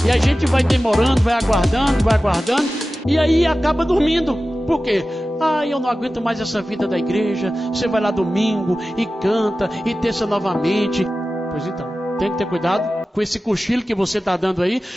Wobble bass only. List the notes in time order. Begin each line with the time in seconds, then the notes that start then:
Already playing: E2
0.13 D2
0.36 E2
0.93 D2
1.40 F#1
1.53 E1
1.87 G1
2.11 D2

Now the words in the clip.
E a gente vai demorando, vai aguardando, vai aguardando, e aí acaba dormindo. Por quê? Ah, eu não aguento mais essa vida da igreja. Você vai lá domingo e canta e terça novamente. Pois então, tem que ter cuidado com esse cochilo que você está dando aí,